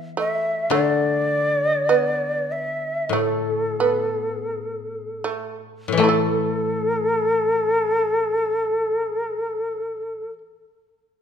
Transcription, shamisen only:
0, 0, Header, 1, 2, 480
1, 0, Start_track
1, 0, Tempo, 1136364
1, 305, Time_signature, 4, 2, 24, 8
1, 794, Tempo, 1242236
1, 1274, Tempo, 1376147
1, 1754, Tempo, 1503759
1, 3899, End_track
2, 0, Start_track
2, 0, Title_t, "Shamisen"
2, 0, Program_c, 0, 106
2, 0, Note_on_c, 0, 59, 52
2, 71, Note_off_c, 0, 59, 0
2, 73, Note_on_c, 0, 57, 45
2, 296, Note_off_c, 0, 57, 0
2, 301, Note_on_c, 0, 57, 60
2, 791, Note_off_c, 0, 57, 0
2, 798, Note_on_c, 0, 59, 49
2, 1275, Note_off_c, 0, 59, 0
2, 1276, Note_on_c, 0, 57, 53
2, 1508, Note_off_c, 0, 57, 0
2, 1511, Note_on_c, 0, 59, 45
2, 1990, Note_off_c, 0, 59, 0
2, 1992, Note_on_c, 0, 57, 42
2, 2229, Note_off_c, 0, 57, 0
2, 2233, Note_on_c, 0, 57, 40
2, 2245, Note_on_c, 0, 64, 40
2, 2261, Note_on_c, 0, 69, 38
2, 3603, Note_off_c, 0, 57, 0
2, 3616, Note_off_c, 0, 64, 0
2, 3632, Note_off_c, 0, 69, 0
2, 3899, End_track
0, 0, End_of_file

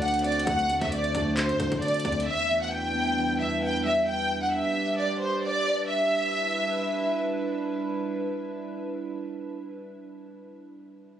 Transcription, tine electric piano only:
0, 0, Header, 1, 2, 480
1, 0, Start_track
1, 0, Key_signature, 1, "minor"
1, 0, Tempo, 451128
1, 499, Time_signature, 4, 2, 24, 8
1, 11913, End_track
2, 0, Start_track
2, 0, Title_t, "Tine electric piano"
2, 0, Program_c, 0, 4
2, 0, Control_c, 0, 64, 127
2, 0, Note_on_c, 0, 50, 81
2, 0, Note_on_c, 0, 62, 94
2, 20, Note_off_c, 0, 62, 0
2, 20, Note_on_c, 0, 62, 92
2, 259, Note_on_c, 0, 60, 87
2, 488, Note_off_c, 0, 50, 0
2, 500, Note_on_c, 0, 50, 89
2, 726, Note_off_c, 0, 50, 0
2, 739, Note_on_c, 0, 50, 82
2, 1205, Note_off_c, 0, 62, 0
2, 1218, Note_on_c, 0, 62, 90
2, 1447, Note_off_c, 0, 50, 0
2, 1459, Note_off_c, 0, 60, 0
2, 1459, Note_on_c, 0, 50, 91
2, 1687, Note_off_c, 0, 50, 0
2, 1700, Note_on_c, 0, 50, 89
2, 1927, Note_off_c, 0, 62, 0
2, 1940, Note_on_c, 0, 62, 90
2, 2180, Note_on_c, 0, 60, 92
2, 2419, Note_on_c, 0, 40, 89
2, 2420, Note_off_c, 0, 50, 0
2, 2420, Note_off_c, 0, 60, 0
2, 2420, Note_off_c, 0, 62, 0
2, 2434, Control_c, 0, 64, 0
2, 2612, Control_c, 0, 64, 127
2, 2648, Note_off_c, 0, 40, 0
2, 2661, Note_on_c, 0, 40, 87
2, 3140, Note_on_c, 0, 59, 94
2, 3366, Note_off_c, 0, 40, 0
2, 3379, Note_on_c, 0, 40, 90
2, 3607, Note_off_c, 0, 40, 0
2, 3620, Note_on_c, 0, 40, 78
2, 3847, Note_off_c, 0, 59, 0
2, 3860, Note_on_c, 0, 59, 83
2, 4099, Note_on_c, 0, 55, 86
2, 4351, Control_c, 0, 64, 0
2, 4820, Note_off_c, 0, 40, 0
2, 5060, Note_off_c, 0, 59, 0
2, 5299, Note_off_c, 0, 55, 0
2, 11913, End_track
0, 0, End_of_file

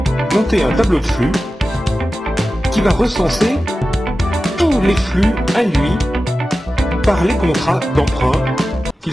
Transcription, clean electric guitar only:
0, 0, Header, 1, 3, 480
1, 0, Start_track
1, 0, Tempo, 517241
1, 774, Time_signature, 4, 2, 24, 8
1, 8264, End_track
2, 0, Start_track
2, 0, Title_t, "Clean electric guitar"
2, 0, Program_c, 0, 27
2, 180, Note_on_c, 0, 62, 80
2, 276, Note_off_c, 0, 62, 0
2, 294, Note_on_c, 0, 59, 76
2, 402, Note_off_c, 0, 59, 0
2, 660, Note_on_c, 0, 60, 82
2, 756, Note_off_c, 0, 60, 0
2, 1012, Note_on_c, 0, 62, 104
2, 1121, Note_off_c, 0, 62, 0
2, 1139, Note_on_c, 0, 60, 78
2, 1236, Note_off_c, 0, 60, 0
2, 1494, Note_on_c, 0, 62, 78
2, 1602, Note_off_c, 0, 62, 0
2, 1860, Note_on_c, 0, 60, 77
2, 1956, Note_off_c, 0, 60, 0
2, 2099, Note_on_c, 0, 62, 71
2, 2196, Note_off_c, 0, 62, 0
2, 2452, Note_on_c, 0, 60, 82
2, 2561, Note_off_c, 0, 60, 0
2, 2581, Note_on_c, 0, 59, 72
2, 2677, Note_off_c, 0, 59, 0
2, 2930, Note_on_c, 0, 62, 79
2, 3040, Note_off_c, 0, 62, 0
2, 3055, Note_on_c, 0, 59, 72
2, 3154, Note_off_c, 0, 59, 0
2, 3409, Note_on_c, 0, 62, 68
2, 3519, Note_off_c, 0, 62, 0
2, 3776, Note_on_c, 0, 59, 74
2, 3874, Note_off_c, 0, 59, 0
2, 4019, Note_on_c, 0, 62, 75
2, 4116, Note_off_c, 0, 62, 0
2, 4136, Note_on_c, 0, 57, 72
2, 4243, Note_off_c, 0, 57, 0
2, 4504, Note_on_c, 0, 59, 84
2, 4598, Note_off_c, 0, 59, 0
2, 4860, Note_on_c, 0, 62, 92
2, 4965, Note_off_c, 0, 62, 0
2, 4985, Note_on_c, 0, 59, 84
2, 5079, Note_off_c, 0, 59, 0
2, 5340, Note_on_c, 0, 62, 67
2, 5446, Note_off_c, 0, 62, 0
2, 5704, Note_on_c, 0, 59, 85
2, 5799, Note_off_c, 0, 59, 0
2, 5941, Note_on_c, 0, 62, 80
2, 6037, Note_off_c, 0, 62, 0
2, 6291, Note_on_c, 0, 60, 87
2, 6401, Note_off_c, 0, 60, 0
2, 6420, Note_on_c, 0, 59, 80
2, 6516, Note_off_c, 0, 59, 0
2, 6775, Note_on_c, 0, 62, 76
2, 6883, Note_off_c, 0, 62, 0
2, 6902, Note_on_c, 0, 59, 71
2, 6998, Note_off_c, 0, 59, 0
2, 7253, Note_on_c, 0, 60, 72
2, 7362, Note_off_c, 0, 60, 0
2, 7619, Note_on_c, 0, 59, 82
2, 7716, Note_off_c, 0, 59, 0
2, 7860, Note_on_c, 0, 60, 72
2, 7956, Note_off_c, 0, 60, 0
2, 7973, Note_on_c, 0, 57, 73
2, 8081, Note_off_c, 0, 57, 0
2, 8264, End_track
3, 0, Start_track
3, 0, Title_t, "Muted clean electric guitar strokes"
3, 53, Note_on_c, 9, 29, 42
3, 146, Note_off_c, 9, 29, 0
3, 536, Note_on_c, 9, 29, 49
3, 629, Note_off_c, 9, 29, 0
3, 900, Note_on_c, 9, 29, 46
3, 992, Note_off_c, 9, 29, 0
3, 1975, Note_on_c, 9, 29, 42
3, 2068, Note_off_c, 9, 29, 0
3, 2213, Note_on_c, 9, 29, 44
3, 2306, Note_off_c, 9, 29, 0
3, 2823, Note_on_c, 9, 29, 43
3, 2915, Note_off_c, 9, 29, 0
3, 3893, Note_on_c, 9, 29, 46
3, 3986, Note_off_c, 9, 29, 0
3, 4376, Note_on_c, 9, 29, 49
3, 4469, Note_off_c, 9, 29, 0
3, 4746, Note_on_c, 9, 29, 41
3, 4838, Note_off_c, 9, 29, 0
3, 5815, Note_on_c, 9, 29, 44
3, 5908, Note_off_c, 9, 29, 0
3, 6053, Note_on_c, 9, 29, 43
3, 6146, Note_off_c, 9, 29, 0
3, 6659, Note_on_c, 9, 29, 43
3, 6752, Note_off_c, 9, 29, 0
3, 7734, Note_on_c, 9, 29, 42
3, 7827, Note_off_c, 9, 29, 0
3, 8217, Note_on_c, 9, 29, 49
3, 8264, Note_off_c, 9, 29, 0
3, 8264, End_track
0, 0, End_of_file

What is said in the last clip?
monter un tableau de flux qui va recenser tous les flux induits par les contrats d'emprunt, qu'ils